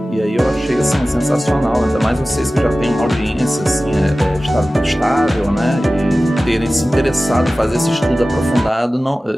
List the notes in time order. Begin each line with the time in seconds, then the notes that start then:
Already playing: C#3 F#3 A3 E4
0.39 D2 D3 A3 C#4 D4 F#4 C#5, kick, closed hi-hat, crash, shaker
0.53 shaker
0.66 open hi-hat, shaker
0.80 D2, shaker
0.93 kick, snare, clap, closed hi-hat, shaker
1.07 D2, shaker
1.20 D3, open hi-hat, shaker
1.35 shaker
1.47 A3 C#4 D4 F#4 C#5, kick, closed hi-hat, shaker
1.62 shaker
1.75 D2, open hi-hat, shaker
1.89 shaker
2.02 E2, kick, snare, clap, closed hi-hat, shaker
2.17 shaker
2.30 C#2, open hi-hat, shaker
2.44 shaker
2.56 D2 A3 C#4 D4 F#4 C#5, kick, closed hi-hat, shaker
2.71 shaker
2.84 open hi-hat, shaker
2.98 D2, shaker
3.11 kick, snare, clap, closed hi-hat, shaker
3.26 D2, shaker
3.39 D3, open hi-hat, shaker
3.53 shaker
3.66 A3 C#4 D4 F#4 C#5, kick, closed hi-hat, shaker
3.80 shaker
3.93 D2, open hi-hat, shaker
4.08 shaker
4.20 D2 A5, kick, snare, clap, closed hi-hat, shaker
4.35 shaker
4.48 D#2 F#5, open hi-hat, shaker
4.62 shaker
4.75 E2 G3 B3 D4 E4 G4 D5, kick, closed hi-hat, shaker
4.89 shaker
5.02 open hi-hat, shaker
5.17 E2, shaker
5.29 kick, snare, clap, closed hi-hat, shaker
5.44 E2, shaker
5.57 E3, open hi-hat, shaker
5.71 shaker
5.84 B3 D4 E4 G4 D5, kick, closed hi-hat, shaker
5.98 shaker
6.11 E2, open hi-hat, shaker
6.25 shaker
6.38 F#2, kick, snare, clap, closed hi-hat, shaker
6.53 shaker
6.66 D#2, open hi-hat, shaker
6.80 shaker
6.92 E2 B3 D4 E4 G4 D5, kick, closed hi-hat, shaker
7.07 shaker
7.20 open hi-hat, shaker
7.35 E2, shaker
7.47 kick, snare, clap, closed hi-hat, shaker
7.62 E2, shaker
7.75 E3, open hi-hat, shaker
7.90 shaker
8.02 B3 D4 E4 G4 D5, kick, closed hi-hat, shaker
8.17 shaker
8.30 E2, open hi-hat, shaker
8.44 shaker
8.57 E2 B5, kick, snare, clap, closed hi-hat, shaker